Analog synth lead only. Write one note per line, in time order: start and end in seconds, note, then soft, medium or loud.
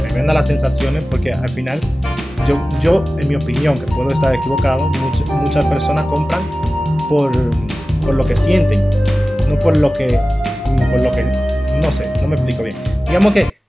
0.00 0.87 D5 medium
0.87 1.30 C5 medium
3.91 5.23 A#5 loud
5.29 5.60 G5 medium
5.63 5.99 G5 loud
5.98 8.03 A#5 loud
8.39 8.96 D5 loud
8.94 9.44 C5 medium
9.42 10.13 D5 loud
10.11 10.79 F5 loud
10.81 13.17 D#5 loud